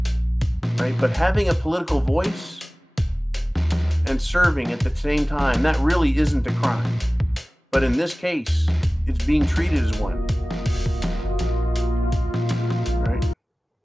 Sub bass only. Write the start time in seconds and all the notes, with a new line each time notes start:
Already playing: A#1
0.62 A#2
1.15 A#1
1.35 A#1
1.88 A#1
2.98 D#1
3.55 D#2
4.08 D#1
4.28 D#1
4.81 D#1
5.38 F#1
5.54 A#1
6.48 A#2
7.01 A#1
7.20 A#1
7.75 A#1
8.47 D#2
8.83 D#1
9.41 D#2
9.93 D#1
10.14 D#1
10.66 D#1
11.24 F#1
11.40 A#1
12.34 A#2
12.86 A#1
13.06 A#1